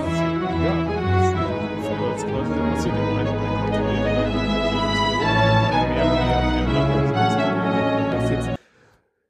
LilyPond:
<<
  \new Staff \with { instrumentName = "Violin section" } { \time 3/4 \key gis \phrygian \tempo 4 = 126 e''8. fis''16 e''8. gis''16 fis''8. e''16 | b'8. cis''16 b'8 a'16 g'8 gis'8 ais'16 | b'8. cis''16 b'8. dis''16 cis''8 dis''8 | \key fis \dorian e''4 b''4 a''4 |
gis''8 e''8 fis''4 e''8 r8 | fis''8 e''8 dis''8. cis''16 dis''8. cis''16 | }
  \new Staff \with { instrumentName = "Violin section" } { \time 3/4 \key gis \phrygian << { e'8. fis'16 e'8. gis'16 fis'8. e'16 | gis'2 ais'4 | gis'2.~ | \key fis \dorian gis'2 cis''4 |
b'2 gis'4 | a'2 fis'4 | } \\ { r2. | dis'2.~ | dis'2. | e'2. |
dis'2 e'4 | cis'2. | } >> }
  \new Staff \with { instrumentName = "Viola section" } { \time 3/4 \key gis \phrygian << { e'8. fis'16 e'8. gis'16 fis'8. e'16 | gis2 cis'4 | b2.~ | \key fis \dorian b2 cis'4 |
dis'2 cis'4~ | cis'2. | } \\ { r2. | dis2.~ | dis2. | gis2 e4 |
dis2 gis4 | fis2 e4 | } >> }
  \new Staff \with { instrumentName = "Cello section" } { \clef bass \time 3/4 \key gis \phrygian e8. fis16 e8. gis16 fis8. e16 | gis,2 dis,4 | gis,2.~ | \key fis \dorian gis,2 a,4 |
b,2 cis4 | a,2 ais,4 | }
  \new Staff \with { instrumentName = "Double bass section" } { \clef bass \time 3/4 \key gis \phrygian e,8. r16 e,8. r16 fis,8. r16 | gis,,2 dis,4 | gis,,2.~ | \key fis \dorian gis,,2 a,,4 |
b,,2 cis,4 | a,,2 ais,,4 | }
>>